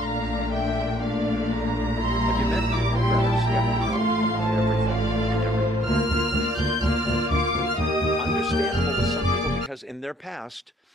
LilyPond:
<<
  \new Staff \with { instrumentName = "Violin section" } { \time 4/4 \key f \major \tempo 4 = 124 bes''4 g''4 f''4. r8 | c'''4 e'''8 d'''8 c'''8 a''8 bes''8. d'''16 | c'''4 a''4 f''4. r8 | \key bes \mixolydian f'''4. g'''8 f'''4 d'''8. f'''16 |
ees'''4. g'''8 f'''4 d'''8. f'''16 | }
  \new Staff \with { instrumentName = "Violin section" } { \time 4/4 \key f \major f''4 e''4 d''4 bes''4~ | bes''2 g''2 | f''4 c''4 d''4 c''4 | \key bes \mixolydian bes'4 d''4 d''4 f''4 |
ees''4 g''4 d''2 | }
  \new Staff \with { instrumentName = "Viola section" } { \time 4/4 \key f \major <a d'>2 <a d'>2 | <g e'>2 <g e'>4 <g e'>4 | <a f'>4 <a f'>4 <a f'>2 | \key bes \mixolydian <bes f'>8 <bes f'>8 <bes f'>8 <bes f'>8 <bes f'>8 <bes f'>8 <bes f'>8 <bes f'>8 |
<bes g'>8 <bes g'>8 <bes g'>8 <bes g'>8 <bes aes'>8 <bes aes'>8 <bes aes'>8 <bes aes'>8 | }
  \new Staff \with { instrumentName = "Cello section" } { \clef bass \time 4/4 \key f \major bes,1~ | bes,1 | a,1 | \key bes \mixolydian d,8 d,8 d,8 d,8 d,8 d,8 d,8 d,8 |
ees,8 ees,8 ees,8 ees,8 f,8 f,8 f,8 f,8 | }
  \new Staff \with { instrumentName = "Double bass section" } { \clef bass \time 4/4 \key f \major bes,,1~ | bes,,1 | a,,1 | \key bes \mixolydian d,8 d,8 d,8 d,8 d,8 d,8 d,8 d,8 |
ees,8 ees,8 ees,8 ees,8 f,,8 f,,8 f,,8 f,,8 | }
>>